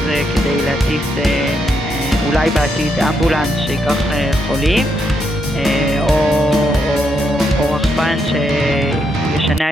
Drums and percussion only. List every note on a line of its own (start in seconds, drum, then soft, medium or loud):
0.15 closed hi-hat medium
0.36 kick loud
0.36 snare loud
0.36 closed hi-hat medium
0.59 closed hi-hat medium
0.81 kick loud
0.81 closed hi-hat medium
1.03 closed hi-hat medium
1.25 kick loud
1.25 snare loud
1.25 closed hi-hat medium
1.47 closed hi-hat medium
1.68 kick loud
1.68 closed hi-hat medium
1.90 closed hi-hat medium
2.01 closed hi-hat medium
2.12 kick loud
2.12 snare loud
2.12 closed hi-hat medium
2.35 kick medium
2.46 snare medium
2.56 kick loud
2.56 crash loud
2.79 closed hi-hat medium
3.01 snare loud
3.01 closed hi-hat medium
3.23 kick medium
3.23 closed hi-hat medium
3.44 closed hi-hat medium
3.67 closed hi-hat medium
3.89 snare loud
3.89 closed hi-hat medium
4.00 kick medium
4.12 snare soft
4.12 closed hi-hat medium
4.33 kick loud
4.33 closed hi-hat medium
4.54 closed hi-hat medium
4.66 kick medium
4.77 snare loud
4.77 closed hi-hat medium
4.99 closed hi-hat medium
5.10 kick medium
5.20 closed hi-hat medium
5.43 closed hi-hat medium
5.65 snare loud
5.65 closed hi-hat medium
5.88 snare soft
5.88 closed hi-hat medium
6.09 kick loud
6.09 closed hi-hat medium
6.32 closed hi-hat medium
6.52 snare loud
6.52 closed hi-hat medium
6.74 kick medium
6.74 closed hi-hat medium
6.96 closed hi-hat medium
7.18 closed hi-hat medium
7.40 snare loud
7.40 closed hi-hat medium
7.51 kick medium
7.62 closed hi-hat medium
7.84 kick loud
7.84 snare medium
7.96 snare medium
8.18 snare medium
8.28 high tom medium
8.49 high tom medium
8.60 mid tom medium
8.82 mid tom medium
8.93 mid tom medium
9.15 mid tom medium
9.25 floor tom medium
9.37 floor tom medium
9.48 floor tom medium